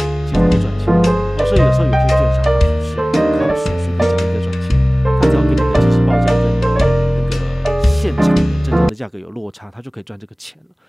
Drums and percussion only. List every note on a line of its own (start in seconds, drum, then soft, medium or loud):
0.35 ride soft
0.52 kick soft
0.52 ride medium
1.04 hi-hat pedal medium
1.04 ride medium
1.39 ride soft
1.56 kick soft
1.56 ride medium
2.09 hi-hat pedal medium
2.09 ride medium
2.44 ride soft
2.61 kick soft
2.61 ride medium
3.13 hi-hat pedal medium
3.13 ride medium
3.66 kick soft
3.66 ride medium
4.01 snare soft
4.18 hi-hat pedal soft
4.18 ride medium
4.53 ride soft
4.70 kick soft
4.70 ride soft
5.22 hi-hat pedal medium
5.22 ride medium
5.57 ride soft
5.75 kick soft
5.75 ride soft
6.27 hi-hat pedal soft
6.27 ride medium
6.62 ride soft
6.80 kick soft
6.80 ride medium
7.32 hi-hat pedal medium
7.32 ride medium
7.66 ride soft
7.84 kick soft
7.84 ride medium
8.37 hi-hat pedal medium
8.37 ride medium